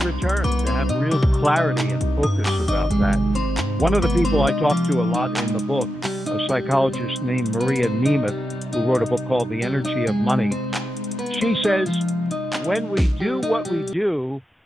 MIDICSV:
0, 0, Header, 1, 6, 480
1, 0, Start_track
1, 0, Key_signature, -3, "minor"
1, 0, Tempo, 447761
1, 954, Time_signature, 4, 2, 24, 8
1, 14936, End_track
2, 0, Start_track
2, 0, Title_t, "Synth bell"
2, 0, Program_c, 0, 98
2, 0, Note_on_c, 0, 84, 81
2, 432, Note_off_c, 0, 84, 0
2, 474, Note_on_c, 0, 86, 88
2, 702, Note_off_c, 0, 86, 0
2, 714, Note_on_c, 0, 84, 74
2, 943, Note_off_c, 0, 84, 0
2, 1192, Note_on_c, 0, 86, 79
2, 1421, Note_off_c, 0, 86, 0
2, 2394, Note_on_c, 0, 87, 86
2, 2622, Note_off_c, 0, 87, 0
2, 2634, Note_on_c, 0, 86, 74
2, 2862, Note_off_c, 0, 86, 0
2, 2873, Note_on_c, 0, 86, 97
2, 3551, Note_off_c, 0, 86, 0
2, 3599, Note_on_c, 0, 84, 74
2, 4274, Note_off_c, 0, 84, 0
2, 4313, Note_on_c, 0, 86, 91
2, 4542, Note_off_c, 0, 86, 0
2, 4555, Note_on_c, 0, 84, 80
2, 4783, Note_off_c, 0, 84, 0
2, 5036, Note_on_c, 0, 86, 77
2, 5263, Note_off_c, 0, 86, 0
2, 14936, End_track
3, 0, Start_track
3, 0, Title_t, "Clean electric guitar"
3, 0, Program_c, 1, 27
3, 0, Note_on_c, 1, 60, 59
3, 0, Note_on_c, 1, 72, 75
3, 431, Note_off_c, 1, 72, 0
3, 434, Note_off_c, 1, 60, 0
3, 474, Note_on_c, 1, 71, 78
3, 482, Note_on_c, 1, 59, 63
3, 672, Note_off_c, 1, 71, 0
3, 677, Note_off_c, 1, 59, 0
3, 713, Note_on_c, 1, 72, 77
3, 721, Note_on_c, 1, 60, 66
3, 912, Note_off_c, 1, 72, 0
3, 916, Note_off_c, 1, 60, 0
3, 955, Note_on_c, 1, 63, 94
3, 964, Note_on_c, 1, 75, 78
3, 1152, Note_off_c, 1, 63, 0
3, 1158, Note_off_c, 1, 75, 0
3, 1195, Note_on_c, 1, 67, 73
3, 1203, Note_on_c, 1, 55, 62
3, 1646, Note_off_c, 1, 67, 0
3, 1650, Note_off_c, 1, 55, 0
3, 1677, Note_on_c, 1, 63, 82
3, 1686, Note_on_c, 1, 75, 63
3, 2593, Note_off_c, 1, 63, 0
3, 2597, Note_off_c, 1, 75, 0
3, 2635, Note_on_c, 1, 67, 83
3, 2643, Note_on_c, 1, 55, 63
3, 2833, Note_off_c, 1, 67, 0
3, 2837, Note_off_c, 1, 55, 0
3, 2877, Note_on_c, 1, 63, 100
3, 2885, Note_on_c, 1, 75, 84
3, 3074, Note_off_c, 1, 63, 0
3, 3078, Note_off_c, 1, 75, 0
3, 3115, Note_on_c, 1, 68, 85
3, 3124, Note_on_c, 1, 56, 69
3, 3566, Note_off_c, 1, 68, 0
3, 3571, Note_off_c, 1, 56, 0
3, 3590, Note_on_c, 1, 72, 80
3, 3600, Note_on_c, 1, 60, 62
3, 4269, Note_off_c, 1, 72, 0
3, 4274, Note_off_c, 1, 60, 0
3, 4312, Note_on_c, 1, 71, 85
3, 4320, Note_on_c, 1, 59, 64
3, 4511, Note_off_c, 1, 71, 0
3, 4516, Note_off_c, 1, 59, 0
3, 4553, Note_on_c, 1, 72, 80
3, 4562, Note_on_c, 1, 60, 64
3, 4751, Note_off_c, 1, 72, 0
3, 4757, Note_off_c, 1, 60, 0
3, 4795, Note_on_c, 1, 63, 88
3, 4803, Note_on_c, 1, 75, 73
3, 4993, Note_off_c, 1, 63, 0
3, 4998, Note_off_c, 1, 75, 0
3, 5034, Note_on_c, 1, 65, 77
3, 5043, Note_on_c, 1, 53, 65
3, 5486, Note_off_c, 1, 65, 0
3, 5490, Note_off_c, 1, 53, 0
3, 5515, Note_on_c, 1, 63, 81
3, 5525, Note_on_c, 1, 75, 61
3, 6432, Note_off_c, 1, 63, 0
3, 6437, Note_off_c, 1, 75, 0
3, 6472, Note_on_c, 1, 67, 86
3, 6481, Note_on_c, 1, 55, 64
3, 6671, Note_off_c, 1, 67, 0
3, 6676, Note_off_c, 1, 55, 0
3, 6714, Note_on_c, 1, 63, 97
3, 6722, Note_on_c, 1, 75, 81
3, 6912, Note_off_c, 1, 63, 0
3, 6917, Note_off_c, 1, 75, 0
3, 6952, Note_on_c, 1, 67, 84
3, 6960, Note_on_c, 1, 55, 63
3, 7404, Note_off_c, 1, 67, 0
3, 7409, Note_off_c, 1, 55, 0
3, 7432, Note_on_c, 1, 72, 73
3, 7440, Note_on_c, 1, 60, 55
3, 8110, Note_off_c, 1, 72, 0
3, 8114, Note_off_c, 1, 60, 0
3, 8153, Note_on_c, 1, 71, 75
3, 8162, Note_on_c, 1, 59, 59
3, 8352, Note_off_c, 1, 71, 0
3, 8357, Note_off_c, 1, 59, 0
3, 8393, Note_on_c, 1, 72, 70
3, 8401, Note_on_c, 1, 60, 59
3, 8591, Note_off_c, 1, 72, 0
3, 8596, Note_off_c, 1, 60, 0
3, 8633, Note_on_c, 1, 63, 89
3, 8642, Note_on_c, 1, 75, 72
3, 8831, Note_off_c, 1, 63, 0
3, 8837, Note_off_c, 1, 75, 0
3, 8874, Note_on_c, 1, 67, 70
3, 8883, Note_on_c, 1, 55, 62
3, 9326, Note_off_c, 1, 67, 0
3, 9330, Note_off_c, 1, 55, 0
3, 9356, Note_on_c, 1, 63, 75
3, 9365, Note_on_c, 1, 75, 58
3, 10272, Note_off_c, 1, 63, 0
3, 10277, Note_off_c, 1, 75, 0
3, 10316, Note_on_c, 1, 67, 79
3, 10325, Note_on_c, 1, 55, 61
3, 10513, Note_off_c, 1, 67, 0
3, 10519, Note_off_c, 1, 55, 0
3, 10555, Note_on_c, 1, 63, 99
3, 10565, Note_on_c, 1, 75, 79
3, 10753, Note_off_c, 1, 63, 0
3, 10759, Note_off_c, 1, 75, 0
3, 10794, Note_on_c, 1, 68, 85
3, 10803, Note_on_c, 1, 56, 65
3, 11245, Note_off_c, 1, 68, 0
3, 11250, Note_off_c, 1, 56, 0
3, 11270, Note_on_c, 1, 72, 73
3, 11279, Note_on_c, 1, 60, 58
3, 11950, Note_off_c, 1, 72, 0
3, 11954, Note_off_c, 1, 60, 0
3, 11994, Note_on_c, 1, 71, 79
3, 12003, Note_on_c, 1, 59, 61
3, 12192, Note_off_c, 1, 71, 0
3, 12197, Note_off_c, 1, 59, 0
3, 12236, Note_on_c, 1, 72, 77
3, 12244, Note_on_c, 1, 60, 62
3, 12433, Note_off_c, 1, 72, 0
3, 12438, Note_off_c, 1, 60, 0
3, 12477, Note_on_c, 1, 63, 84
3, 12485, Note_on_c, 1, 75, 70
3, 12674, Note_off_c, 1, 63, 0
3, 12679, Note_off_c, 1, 75, 0
3, 12715, Note_on_c, 1, 65, 74
3, 12724, Note_on_c, 1, 53, 61
3, 13166, Note_off_c, 1, 65, 0
3, 13170, Note_off_c, 1, 53, 0
3, 13197, Note_on_c, 1, 63, 73
3, 13206, Note_on_c, 1, 75, 57
3, 14113, Note_off_c, 1, 63, 0
3, 14117, Note_off_c, 1, 75, 0
3, 14155, Note_on_c, 1, 67, 84
3, 14163, Note_on_c, 1, 55, 64
3, 14353, Note_off_c, 1, 67, 0
3, 14358, Note_off_c, 1, 55, 0
3, 14394, Note_on_c, 1, 63, 105
3, 14403, Note_on_c, 1, 75, 84
3, 14592, Note_off_c, 1, 63, 0
3, 14597, Note_off_c, 1, 75, 0
3, 14633, Note_on_c, 1, 67, 81
3, 14641, Note_on_c, 1, 55, 65
3, 14936, Note_off_c, 1, 55, 0
3, 14936, Note_off_c, 1, 67, 0
3, 14936, End_track
4, 0, Start_track
4, 0, Title_t, "Ambient pad"
4, 0, Program_c, 2, 92
4, 0, Note_on_c, 2, 48, 81
4, 0, Note_on_c, 2, 55, 74
4, 0, Note_on_c, 2, 63, 90
4, 2837, Note_off_c, 2, 55, 0
4, 2873, Note_on_c, 2, 56, 74
4, 6672, Note_off_c, 2, 48, 0
4, 6672, Note_off_c, 2, 63, 0
4, 6675, Note_off_c, 2, 56, 0
4, 6713, Note_on_c, 2, 63, 83
4, 6714, Note_on_c, 2, 48, 77
4, 6714, Note_on_c, 2, 55, 71
4, 10516, Note_off_c, 2, 55, 0
4, 10556, Note_on_c, 2, 56, 72
4, 13871, Note_off_c, 2, 48, 0
4, 13871, Note_off_c, 2, 63, 0
4, 13882, Note_off_c, 2, 56, 0
4, 14936, End_track
5, 0, Start_track
5, 0, Title_t, "808-style bass"
5, 0, Program_c, 3, 38
5, 0, Note_on_c, 3, 36, 112
5, 197, Note_off_c, 3, 36, 0
5, 234, Note_on_c, 3, 36, 107
5, 465, Note_off_c, 3, 36, 0
5, 475, Note_on_c, 3, 36, 110
5, 955, Note_on_c, 3, 48, 101
5, 971, Note_off_c, 3, 36, 0
5, 1183, Note_off_c, 3, 48, 0
5, 1194, Note_on_c, 3, 48, 111
5, 2116, Note_off_c, 3, 48, 0
5, 2154, Note_on_c, 3, 36, 107
5, 2385, Note_off_c, 3, 36, 0
5, 2394, Note_on_c, 3, 43, 107
5, 2754, Note_on_c, 3, 39, 102
5, 2770, Note_off_c, 3, 43, 0
5, 2868, Note_off_c, 3, 39, 0
5, 2873, Note_on_c, 3, 32, 117
5, 3104, Note_off_c, 3, 32, 0
5, 3113, Note_on_c, 3, 32, 107
5, 3227, Note_off_c, 3, 32, 0
5, 3233, Note_on_c, 3, 32, 106
5, 3833, Note_on_c, 3, 44, 98
5, 3849, Note_off_c, 3, 32, 0
5, 4062, Note_off_c, 3, 44, 0
5, 4072, Note_on_c, 3, 32, 107
5, 4304, Note_off_c, 3, 32, 0
5, 4312, Note_on_c, 3, 32, 112
5, 4774, Note_off_c, 3, 32, 0
5, 14936, End_track
6, 0, Start_track
6, 0, Title_t, "Drums"
6, 235, Note_on_c, 9, 42, 47
6, 315, Note_off_c, 9, 42, 0
6, 315, Note_on_c, 9, 42, 65
6, 395, Note_off_c, 9, 42, 0
6, 395, Note_on_c, 9, 42, 82
6, 475, Note_off_c, 9, 42, 0
6, 475, Note_on_c, 9, 42, 46
6, 555, Note_off_c, 9, 42, 0
6, 555, Note_on_c, 9, 42, 64
6, 634, Note_off_c, 9, 42, 0
6, 634, Note_on_c, 9, 42, 77
6, 715, Note_off_c, 9, 42, 0
6, 715, Note_on_c, 9, 42, 81
6, 822, Note_off_c, 9, 42, 0
6, 955, Note_on_c, 9, 42, 90
6, 1062, Note_off_c, 9, 42, 0
6, 1194, Note_on_c, 9, 42, 73
6, 1302, Note_off_c, 9, 42, 0
6, 1313, Note_on_c, 9, 36, 99
6, 1421, Note_off_c, 9, 36, 0
6, 1434, Note_on_c, 9, 42, 47
6, 1541, Note_off_c, 9, 42, 0
6, 1554, Note_on_c, 9, 42, 85
6, 1661, Note_off_c, 9, 42, 0
6, 1673, Note_on_c, 9, 42, 72
6, 1781, Note_off_c, 9, 42, 0
6, 1913, Note_on_c, 9, 39, 115
6, 1913, Note_on_c, 9, 42, 75
6, 2020, Note_off_c, 9, 39, 0
6, 2020, Note_off_c, 9, 42, 0
6, 2033, Note_on_c, 9, 42, 45
6, 2140, Note_off_c, 9, 42, 0
6, 2153, Note_on_c, 9, 42, 88
6, 2260, Note_off_c, 9, 42, 0
6, 2393, Note_on_c, 9, 42, 75
6, 2501, Note_off_c, 9, 42, 0
6, 2634, Note_on_c, 9, 39, 98
6, 2634, Note_on_c, 9, 46, 93
6, 2741, Note_off_c, 9, 39, 0
6, 2741, Note_off_c, 9, 46, 0
6, 2873, Note_on_c, 9, 42, 93
6, 2980, Note_off_c, 9, 42, 0
6, 3115, Note_on_c, 9, 42, 75
6, 3222, Note_off_c, 9, 42, 0
6, 3354, Note_on_c, 9, 42, 86
6, 3461, Note_off_c, 9, 42, 0
6, 3594, Note_on_c, 9, 42, 73
6, 3701, Note_off_c, 9, 42, 0
6, 3833, Note_on_c, 9, 39, 113
6, 3833, Note_on_c, 9, 42, 74
6, 3940, Note_off_c, 9, 39, 0
6, 3941, Note_off_c, 9, 42, 0
6, 4074, Note_on_c, 9, 42, 50
6, 4154, Note_off_c, 9, 42, 0
6, 4154, Note_on_c, 9, 42, 68
6, 4234, Note_off_c, 9, 42, 0
6, 4234, Note_on_c, 9, 42, 85
6, 4315, Note_off_c, 9, 42, 0
6, 4315, Note_on_c, 9, 42, 48
6, 4394, Note_off_c, 9, 42, 0
6, 4394, Note_on_c, 9, 42, 60
6, 4475, Note_off_c, 9, 42, 0
6, 4475, Note_on_c, 9, 42, 78
6, 4555, Note_off_c, 9, 42, 0
6, 4555, Note_on_c, 9, 42, 82
6, 4662, Note_off_c, 9, 42, 0
6, 4794, Note_on_c, 9, 42, 90
6, 4901, Note_off_c, 9, 42, 0
6, 5034, Note_on_c, 9, 42, 61
6, 5114, Note_off_c, 9, 42, 0
6, 5114, Note_on_c, 9, 42, 61
6, 5193, Note_off_c, 9, 42, 0
6, 5193, Note_on_c, 9, 42, 63
6, 5273, Note_off_c, 9, 42, 0
6, 5273, Note_on_c, 9, 42, 77
6, 5380, Note_off_c, 9, 42, 0
6, 5512, Note_on_c, 9, 42, 73
6, 5620, Note_off_c, 9, 42, 0
6, 5752, Note_on_c, 9, 39, 113
6, 5753, Note_on_c, 9, 42, 64
6, 5860, Note_off_c, 9, 39, 0
6, 5860, Note_off_c, 9, 42, 0
6, 5874, Note_on_c, 9, 42, 63
6, 5981, Note_off_c, 9, 42, 0
6, 5993, Note_on_c, 9, 42, 85
6, 6101, Note_off_c, 9, 42, 0
6, 6233, Note_on_c, 9, 42, 74
6, 6340, Note_off_c, 9, 42, 0
6, 6473, Note_on_c, 9, 39, 98
6, 6473, Note_on_c, 9, 46, 89
6, 6580, Note_off_c, 9, 39, 0
6, 6580, Note_off_c, 9, 46, 0
6, 6713, Note_on_c, 9, 42, 88
6, 6820, Note_off_c, 9, 42, 0
6, 6954, Note_on_c, 9, 42, 67
6, 7061, Note_off_c, 9, 42, 0
6, 7194, Note_on_c, 9, 42, 80
6, 7301, Note_off_c, 9, 42, 0
6, 7434, Note_on_c, 9, 42, 68
6, 7541, Note_off_c, 9, 42, 0
6, 7675, Note_on_c, 9, 42, 69
6, 7782, Note_off_c, 9, 42, 0
6, 7914, Note_on_c, 9, 42, 48
6, 7995, Note_off_c, 9, 42, 0
6, 7995, Note_on_c, 9, 42, 64
6, 8075, Note_off_c, 9, 42, 0
6, 8075, Note_on_c, 9, 42, 77
6, 8155, Note_off_c, 9, 42, 0
6, 8155, Note_on_c, 9, 42, 45
6, 8235, Note_off_c, 9, 42, 0
6, 8235, Note_on_c, 9, 42, 59
6, 8315, Note_off_c, 9, 42, 0
6, 8315, Note_on_c, 9, 42, 72
6, 8395, Note_off_c, 9, 42, 0
6, 8395, Note_on_c, 9, 42, 79
6, 8502, Note_off_c, 9, 42, 0
6, 8635, Note_on_c, 9, 42, 88
6, 8743, Note_off_c, 9, 42, 0
6, 8874, Note_on_c, 9, 42, 68
6, 8981, Note_off_c, 9, 42, 0
6, 9114, Note_on_c, 9, 42, 47
6, 9221, Note_off_c, 9, 42, 0
6, 9234, Note_on_c, 9, 42, 78
6, 9341, Note_off_c, 9, 42, 0
6, 9355, Note_on_c, 9, 42, 68
6, 9462, Note_off_c, 9, 42, 0
6, 9595, Note_on_c, 9, 42, 74
6, 9702, Note_off_c, 9, 42, 0
6, 9715, Note_on_c, 9, 42, 41
6, 9822, Note_off_c, 9, 42, 0
6, 9835, Note_on_c, 9, 42, 83
6, 9943, Note_off_c, 9, 42, 0
6, 10075, Note_on_c, 9, 42, 72
6, 10183, Note_off_c, 9, 42, 0
6, 10315, Note_on_c, 9, 42, 80
6, 10422, Note_off_c, 9, 42, 0
6, 10555, Note_on_c, 9, 42, 87
6, 10663, Note_off_c, 9, 42, 0
6, 10796, Note_on_c, 9, 42, 68
6, 10903, Note_off_c, 9, 42, 0
6, 11036, Note_on_c, 9, 42, 82
6, 11143, Note_off_c, 9, 42, 0
6, 11276, Note_on_c, 9, 42, 70
6, 11383, Note_off_c, 9, 42, 0
6, 11515, Note_on_c, 9, 39, 109
6, 11516, Note_on_c, 9, 42, 71
6, 11623, Note_off_c, 9, 39, 0
6, 11623, Note_off_c, 9, 42, 0
6, 11756, Note_on_c, 9, 42, 48
6, 11836, Note_off_c, 9, 42, 0
6, 11836, Note_on_c, 9, 42, 62
6, 11915, Note_off_c, 9, 42, 0
6, 11915, Note_on_c, 9, 42, 78
6, 11996, Note_off_c, 9, 42, 0
6, 11996, Note_on_c, 9, 42, 46
6, 12075, Note_off_c, 9, 42, 0
6, 12075, Note_on_c, 9, 42, 60
6, 12155, Note_off_c, 9, 42, 0
6, 12155, Note_on_c, 9, 42, 72
6, 12234, Note_off_c, 9, 42, 0
6, 12234, Note_on_c, 9, 42, 76
6, 12341, Note_off_c, 9, 42, 0
6, 12474, Note_on_c, 9, 42, 86
6, 12581, Note_off_c, 9, 42, 0
6, 12714, Note_on_c, 9, 42, 57
6, 12793, Note_off_c, 9, 42, 0
6, 12793, Note_on_c, 9, 42, 59
6, 12874, Note_off_c, 9, 42, 0
6, 12874, Note_on_c, 9, 42, 57
6, 12954, Note_off_c, 9, 42, 0
6, 12954, Note_on_c, 9, 42, 73
6, 13061, Note_off_c, 9, 42, 0
6, 13195, Note_on_c, 9, 42, 69
6, 13302, Note_off_c, 9, 42, 0
6, 13433, Note_on_c, 9, 39, 110
6, 13434, Note_on_c, 9, 42, 61
6, 13540, Note_off_c, 9, 39, 0
6, 13541, Note_off_c, 9, 42, 0
6, 13554, Note_on_c, 9, 42, 62
6, 13662, Note_off_c, 9, 42, 0
6, 13674, Note_on_c, 9, 42, 85
6, 13781, Note_off_c, 9, 42, 0
6, 13914, Note_on_c, 9, 36, 109
6, 13914, Note_on_c, 9, 38, 91
6, 14021, Note_off_c, 9, 38, 0
6, 14022, Note_off_c, 9, 36, 0
6, 14394, Note_on_c, 9, 42, 93
6, 14501, Note_off_c, 9, 42, 0
6, 14633, Note_on_c, 9, 42, 70
6, 14741, Note_off_c, 9, 42, 0
6, 14874, Note_on_c, 9, 42, 83
6, 14936, Note_off_c, 9, 42, 0
6, 14936, End_track
0, 0, End_of_file